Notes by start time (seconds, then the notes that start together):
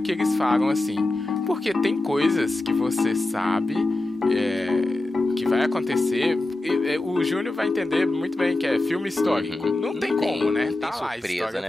Already playing: G#3 B3 D#4
0.20 G#3 B3 D#4
0.50 G#3 B3 D#4
0.97 G#3 B3 D#4
1.28 G#3 B3 D#4
1.75 A3 C#4 E4
2.21 A3 C#4 E4
2.67 A3 C#4 E4
2.98 A3 C#4 E4
3.44 A3 C#4 E4
3.75 A3 C#4 E4
4.22 A#3 C#4 F#4
4.68 A#3 C#4 F#4
5.14 A#3 C#4 F#4
5.45 A#3 C#4 F#4
5.92 A#3 C#4 F#4
6.23 A#3 C#4 F#4
6.69 C#4 E4 G#4
7.16 C#4 E4 G#4
7.62 C#4 E4 G#4
7.93 C#4 E4 G#4
8.39 C#4 E4 G#4
8.70 C#4 E4 G#4
9.17 B3 D#4 G#4
9.63 B3 D#4 G#4
10.10 B3 D#4 G#4
10.40 B3 D#4 G#4